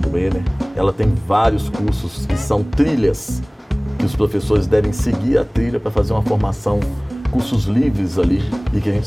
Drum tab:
HH |x-x-x-o-x-x-x-o-|x-x-x-x-x-x-x-o-|x-x-x-o-x-x-x-o-|x-x-x-o-x-x-x-o-|
SD |---oo----o--oo--|---oo----o-oo--o|---oo----o--oo--|---oo----o-oo--o|
BD |o-oo---o--o--o--|o--o------o--o--|o-oo---o--o--o--|o--o------o--o--|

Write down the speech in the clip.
do Benner. Ela tem vários cursos que são trilhas que os professores devem seguir a trilha para fazer uma formação cursos livres ali e que a gente